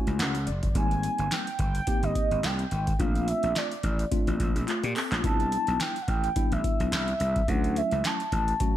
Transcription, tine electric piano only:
0.00 0.35 A3 medium
0.00 0.35 C#4 medium
0.00 0.36 E4 medium
0.00 0.36 F#4 loud
0.00 0.17 G#5 medium
0.19 0.45 F#5 medium
0.47 0.73 D5 medium
0.75 1.48 G3 medium
0.75 1.48 A#3 medium
0.75 1.48 C4 medium
0.75 1.48 D#4 medium
1.87 2.60 A#3 medium
1.87 2.60 C4 medium
1.87 2.60 D#4 medium
1.87 2.60 G4 medium
2.99 3.72 A3 medium
2.99 3.72 C4 medium
2.99 3.72 D4 medium
2.99 3.72 F4 medium
4.11 4.67 A3 medium
4.11 4.68 C4 medium
4.11 4.68 D4 medium
4.11 4.67 F4 medium
4.68 4.83 A3 medium
4.68 4.83 F4 medium
4.84 4.96 A#3 medium
4.84 4.95 G4 medium
4.96 5.11 C4 medium
4.96 5.11 A4 medium
5.11 5.38 A3 soft
5.11 5.38 F4 medium
5.23 5.96 G3 medium
5.23 5.96 B3 medium
5.23 5.96 D4 medium
5.23 5.96 E4 medium
6.36 7.08 G3 medium
6.36 7.08 B3 medium
6.36 7.09 D4 medium
6.36 7.09 E4 medium
7.48 8.20 F#3 medium
7.48 8.20 A3 medium
7.48 8.21 C#4 medium
7.48 8.21 E4 medium
8.60 8.76 F#3 medium
8.60 8.76 A3 medium
8.60 8.76 C#4 medium
8.60 8.76 F#4 medium

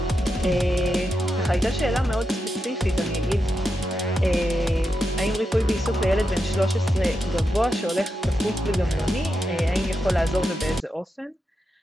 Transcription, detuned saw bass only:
0.00 0.59 E1 medium
0.60 1.10 F#1 medium
1.11 1.61 F#2 loud
1.62 2.12 F#1 loud
2.81 2.96 F#1 loud
2.98 3.30 A1 loud
3.32 3.81 F#1 loud
3.82 4.32 F#2 loud
4.33 4.83 F#1 loud
4.84 5.34 F#1 medium
5.52 6.01 C#2 loud
6.03 6.52 F#1 medium
6.54 7.03 F#2 loud
7.04 7.54 F#1 loud
8.23 8.39 F#1 loud
8.40 8.73 A1 loud
8.74 9.23 F#1 loud
9.25 9.74 F#2 loud
9.76 10.25 F#1 loud
10.27 10.42 F#1 medium
10.60 10.80 E1 loud

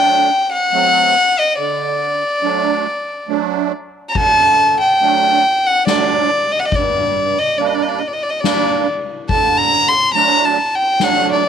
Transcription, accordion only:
0.00 0.29 F#3 medium
0.00 0.30 A3 medium
0.00 0.30 D4 medium
0.72 1.16 F#3 medium
0.72 1.16 A3 medium
0.72 1.16 C4 medium
1.58 2.23 D3 medium
2.43 2.86 F#3 medium
2.43 2.87 A3 medium
2.43 2.87 D4 medium
3.28 3.72 F#3 medium
3.28 3.72 A3 medium
3.28 3.72 D4 medium
4.15 4.80 D3 medium
5.01 5.44 F#3 medium
5.01 5.44 A3 medium
5.01 5.44 D4 medium
5.87 6.30 F#3 medium
5.87 6.30 A3 medium
5.87 6.30 D4 medium
6.74 7.38 G2 medium
7.58 8.01 G3 medium
7.58 8.02 A#3 medium
7.58 8.01 D4 medium
8.42 8.86 G3 medium
8.42 8.86 A#3 medium
8.42 8.87 D4 medium
9.29 9.94 D3 medium
10.14 10.58 F#3 medium
10.14 10.58 A3 medium
10.14 10.58 D4 medium
11.00 11.43 F#3 medium
11.00 11.44 A3 medium
11.00 11.44 D4 medium

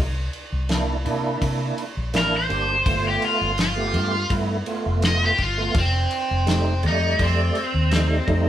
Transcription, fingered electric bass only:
0.00 0.27 C2 loud
0.52 1.08 C2 medium
1.06 1.36 C3 medium
1.42 1.71 C3 loud
1.97 2.11 A#1 medium
2.14 2.46 A1 medium
2.50 2.82 G1 medium
2.86 3.16 G1 loud
3.41 3.95 G1 medium
3.94 4.24 G2 medium
4.30 4.60 G2 loud
4.86 5.30 F1 medium
5.39 5.69 G1 medium
5.75 6.05 F1 loud
6.31 6.85 F1 medium
6.84 7.13 F2 medium
7.19 7.49 F2 loud
7.74 8.18 D#2 medium
8.28 8.48 F2 loud

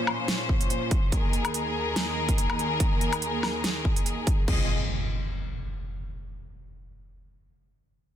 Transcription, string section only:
0.00 1.09 A#2 medium
0.00 1.09 F3 medium
0.00 1.09 C#4 medium
0.00 1.09 C5 medium
1.12 4.45 D#2 medium
1.12 4.45 D#3 medium
1.12 4.45 G#4 medium
1.12 4.45 A#4 medium
4.48 4.68 F3 medium
4.48 4.68 C4 medium
4.48 4.68 G#4 medium
4.48 4.68 D#5 medium

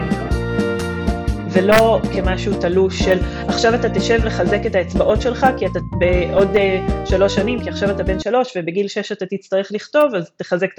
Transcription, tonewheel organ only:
0.00 0.29 D#3 medium
0.00 0.29 G3 medium
0.00 0.29 A3 medium
0.00 0.29 F4 medium
0.00 0.29 D5 medium
0.31 2.21 A#3 medium
0.31 2.21 D4 medium
0.31 2.21 F4 medium
3.02 4.17 F3 medium
3.02 4.18 A#3 soft
3.02 4.18 D4 medium
4.18 4.53 F3 medium
4.18 4.53 A#3 soft
4.18 4.54 D4 medium
5.16 5.41 F3 soft
5.16 5.42 A#3 soft
5.16 5.41 D4 medium

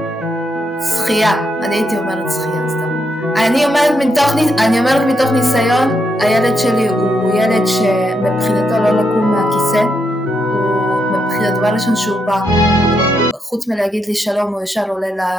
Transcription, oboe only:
0.00 0.23 C#5 soft
0.22 2.24 B4 soft
2.24 3.93 B4 soft
4.22 6.24 C#5 soft
6.23 8.22 D#5 medium
8.22 9.24 D#5 medium
9.22 10.26 E5 soft
10.26 12.25 F#5 soft
12.46 13.31 E5 medium

